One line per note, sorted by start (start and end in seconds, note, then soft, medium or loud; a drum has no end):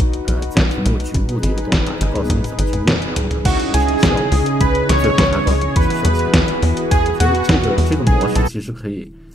0.00 0.22 B1 loud
0.00 1.12 D#4 medium
0.00 1.12 F#4 medium
0.00 1.10 B4 medium
0.13 closed hi-hat soft
0.28 0.50 B1 medium
0.28 closed hi-hat medium
0.42 closed hi-hat soft
0.57 0.79 B1 medium
0.57 kick loud
0.57 snare loud
0.57 closed hi-hat medium
0.71 closed hi-hat soft
0.86 1.08 B1 medium
0.86 closed hi-hat medium
1.00 closed hi-hat soft
1.14 1.26 G#1 loud
1.14 3.43 D#4 medium
1.14 3.43 G#4 medium
1.14 3.43 B4 medium
1.14 kick loud
1.14 closed hi-hat medium
1.29 closed hi-hat soft
1.43 1.66 G#1 medium
1.43 closed hi-hat medium
1.58 closed hi-hat soft
1.72 1.83 G#1 medium
1.72 kick loud
1.72 snare loud
1.72 closed hi-hat medium
1.87 closed hi-hat soft
2.01 2.12 G#1 loud
2.01 closed hi-hat medium
2.15 closed hi-hat soft
2.15 mid tom medium
2.30 2.41 G#2 loud
2.30 kick loud
2.30 closed hi-hat medium
2.30 high tom medium
2.44 closed hi-hat soft
2.44 high tom medium
2.59 2.81 G#1 loud
2.59 closed hi-hat medium
2.73 closed hi-hat soft
2.73 mid tom medium
2.88 snare loud
2.88 closed hi-hat medium
2.88 mid tom medium
3.02 closed hi-hat soft
3.16 closed hi-hat medium
3.16 mid tom medium
3.31 closed hi-hat soft
3.31 mid tom medium
3.45 3.56 C#2 loud
3.45 4.28 C#3 medium
3.45 5.74 C#3 medium
3.45 4.28 C#4 medium
3.45 5.74 C#4 medium
3.45 4.28 D#4 medium
3.45 4.28 E4 medium
3.45 3.58 F#4 medium
3.45 4.28 G#4 loud
3.45 8.03 G#4 medium
3.45 5.74 D#5 medium
3.45 3.58 F#5 medium
3.45 kick loud
3.45 closed hi-hat medium
3.45 crash loud
3.60 closed hi-hat soft
3.74 3.97 C#2 medium
3.74 4.63 G#4 loud
3.74 4.63 G#5 loud
3.74 closed hi-hat medium
3.88 closed hi-hat soft
4.03 4.14 C#2 medium
4.03 kick loud
4.03 snare loud
4.03 closed hi-hat medium
4.17 closed hi-hat soft
4.32 4.43 C#2 loud
4.32 5.72 C#3 medium
4.32 5.72 C#4 medium
4.32 5.72 D#4 medium
4.32 5.72 E4 medium
4.32 5.72 G#4 medium
4.32 open hi-hat medium
4.46 closed hi-hat soft
4.61 4.83 C#2 loud
4.61 4.88 B4 loud
4.61 4.87 B5 loud
4.61 kick loud
4.61 closed hi-hat medium
4.75 closed hi-hat soft
4.89 5.12 C#2 medium
4.89 5.72 C#5 loud
4.89 5.72 C#6 loud
4.89 snare medium
4.89 closed hi-hat loud
5.04 closed hi-hat soft
5.18 5.41 C#2 medium
5.18 kick loud
5.18 snare loud
5.18 closed hi-hat medium
5.33 closed hi-hat soft
5.47 5.70 C#2 medium
5.47 open hi-hat medium
5.61 closed hi-hat soft
5.76 5.87 E2 loud
5.76 8.04 E3 medium
5.76 6.59 E3 loud
5.76 6.59 B3 medium
5.76 6.59 E4 medium
5.76 8.04 F#4 medium
5.76 6.59 F#4 medium
5.76 6.59 G#4 loud
5.76 8.04 B4 medium
5.76 6.59 B4 loud
5.76 6.59 B5 medium
5.76 kick loud
5.76 closed hi-hat medium
5.90 closed hi-hat soft
6.05 6.27 E2 medium
6.05 closed hi-hat loud
6.19 closed hi-hat soft
6.34 6.45 E2 medium
6.34 kick loud
6.34 snare loud
6.34 closed hi-hat medium
6.48 closed hi-hat soft
6.62 6.74 E2 loud
6.62 8.03 E3 medium
6.62 8.03 B3 medium
6.62 8.03 E4 medium
6.62 8.03 F#4 medium
6.62 8.03 G#4 medium
6.62 open hi-hat medium
6.77 closed hi-hat soft
6.91 7.14 E2 loud
6.91 7.04 G#4 loud
6.91 7.04 G#5 loud
6.91 kick loud
6.91 closed hi-hat medium
7.06 closed hi-hat soft
7.20 7.43 E2 medium
7.20 7.74 F#4 loud
7.20 7.74 F#5 loud
7.20 closed hi-hat loud
7.35 closed hi-hat soft
7.49 7.71 E2 medium
7.49 kick loud
7.49 snare loud
7.49 closed hi-hat medium
7.64 closed hi-hat soft
7.78 8.00 E2 loud
7.78 open hi-hat medium
7.92 closed hi-hat soft
8.07 8.18 B1 loud
8.07 8.49 B2 loud
8.07 8.49 F#3 medium
8.07 8.49 B3 medium
8.07 8.49 D#4 medium
8.07 8.49 F#4 medium
8.07 8.34 G#4 loud
8.07 8.49 B4 loud
8.07 8.49 D#5 medium
8.07 8.34 G#5 medium
8.07 kick loud
8.07 closed hi-hat medium
8.21 closed hi-hat soft
8.36 8.49 B1 medium
8.36 8.49 A4 loud
8.36 8.49 A5 loud
8.36 closed hi-hat medium